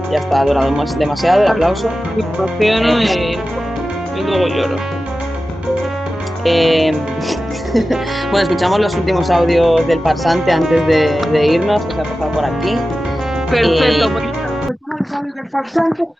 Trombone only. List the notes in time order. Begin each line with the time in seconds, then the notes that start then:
Already playing: F#3
0.35 G#3
0.49 A#3
1.21 C4
1.50 G3
1.78 A#3
2.06 E3
2.22 E3 F3
2.35 F3
2.64 F#3
2.77 A3
3.36 A3
3.49 A#3
3.79 F4
4.08 C#4
4.21 D#4
4.49 C#4
4.78 C#4
5.07 C4
5.21 C#4
5.80 C#4
6.10 G#3
6.38 A#3
6.65 A#3
6.78 A3
7.93 C4
8.06 C#4
8.36 C#4
8.63 G#3
8.93 F3
9.08 F#3
10.20 C4
10.27 C#4
10.33 C4
10.61 D#4
10.91 C4
11.17 A#3
11.47 A3
11.75 A3
12.04 A3
12.18 A3
12.46 A#3
12.89 C#4
13.18 C4
13.47 A#3
13.75 D#4
14.03 C#4
14.33 D#4
14.47 C#4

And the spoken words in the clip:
Ya está, ha durado demasiado el aplauso. me emociono y, y luego lloro. Eh, bueno, escuchamos los últimos audios del farsante antes de, de irnos, que se ha pasado por aquí. Perfecto, Eh, pues del farsante,